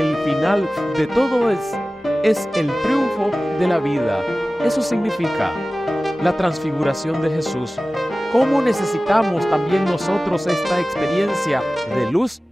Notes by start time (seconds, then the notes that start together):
Already playing: D5
0.13 D#3 D#4 D#5
0.29 D#3 D#4 D#5
0.45 G3 G4 A#4
0.61 C5
0.77 D#3 D#4 D#5
0.94 A#4
1.09 G3 G4 A#4
1.40 D3 D4 G4 D5
1.73 G3 G4 C5
2.04 D3 D4 D5
2.36 G3 G4 C5
2.53 D5
2.68 D#3 D#4 C5 D#5
2.84 D#3 D#4 D#5
3.01 G#3 G#4 C5
3.16 G#4
3.32 D#3 D#4 G4 D#5
3.65 G#3 F4 G#4 C5
3.80 G#4
3.95 D3 D4 A#4 D5
4.27 F3 F4 A#4
4.60 D3 D4 D5
4.91 F3 F4 A#4
5.09 C5
5.23 D#3 D#4 A#4 D#5
5.39 D#3 D#4 D#5
5.55 G3 G4 A#4
5.72 G4
5.87 D#3 D#4 D#5
6.04 G4
6.19 G3 D#4 G4 A#4
6.50 D#3 D#4 D#5
6.82 G3 G4 C5
7.14 D#3 D#4 D#5
7.46 G3 G4 C5
7.77 D#3 D#4 D#5
7.93 D#3 D#4 C5 D#5
8.10 G#3 G4 G#4 A#4
8.41 D#3 D#4 C5 D#5
8.73 G#3 G#4 G5
9.06 D3 D4 G#4 D5
9.22 G4
9.37 F3 F4 G#4 A#4
9.69 D3 D4 G4 D5
9.86 F4
10.00 F3 D4 F4 A#4
10.32 D#3 D#4 D#5
10.48 D#3 D#4 D5 D#5
10.64 G3 G4 A#4 C5
10.95 D#3 D#4 D5 F5
11.27 G3 G4 A#4 C5
11.59 D3 D4 C5 D5
11.76 A#4
11.91 G3 G4 C5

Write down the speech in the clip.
el final de todo es, es el triunfo de la vida. Eso significa la transfiguración de Jesús. ¿Cómo necesitamos también nosotros esta experiencia de luz